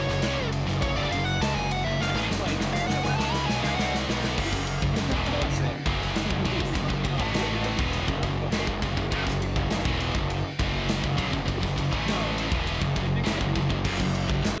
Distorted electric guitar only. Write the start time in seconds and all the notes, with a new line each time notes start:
0.09 F#2 C#3
0.23 C3 G3
0.37 F#2 C#3
0.67 F#2 C#3
0.82 F#2 C#3
0.96 F#2 C#3
1.13 F#2 C#3
1.42 C#3 G#3
1.58 F#2 C#3
1.87 F#2 C#3
2.01 F#2 C#3
2.15 A2 E3
2.31 F#2 C#3
2.46 F#2 C#3
2.60 F#2 C#3
2.89 F#2 C#3
3.03 F#2 C#3
3.18 C#3 G#3 C#4
3.49 B2 F#3
3.63 C#3 G#3
3.78 C3 G3 C4
4.08 B2 F#3 B3
4.38 F#2 C#3
4.52 F#2 C#3
4.82 F#2 C#3
4.98 F#2 C#3
5.13 E2 B2 E3
5.43 F#2 C#3
5.87 F#2 C#3 F#3
6.30 F#2 C#3
6.45 B2 F#3
6.59 F#2 C#3
6.74 F#2 C#3
6.89 F#2 C#3
7.04 F#2 C#3
7.18 A2 E3 A3
7.78 E2 B2 E3
8.07 F#2 C#3
8.23 F#2 C#3
8.53 F#2 C#3
8.67 F#2 C#3
8.82 F#2 C#3
8.97 F#2 C#3
9.11 F#2 C#3
9.26 F#2 C#3
9.57 F#2 C#3
9.72 F#2 C#3
9.86 E2 B2 E3
10.15 F#2 C#3
10.59 F#2 C#3 F#3
11.03 F#2 C#3
11.17 B2 F#3
11.32 F#2 C#3
11.46 F#2 C#3
11.61 F#2 C#3
11.77 F#2 C#3
11.91 A2 E3 A3
12.50 E2 B2 E3
12.80 F#2 C#3
12.96 F#2 C#3
13.24 F#2 C#3
13.39 F#2 C#3
13.55 F#2 C#3
13.69 F#2 C#3
13.85 F#2 C#3
13.99 F#2 C#3
14.28 F#2 C#3
14.42 F#2 C#3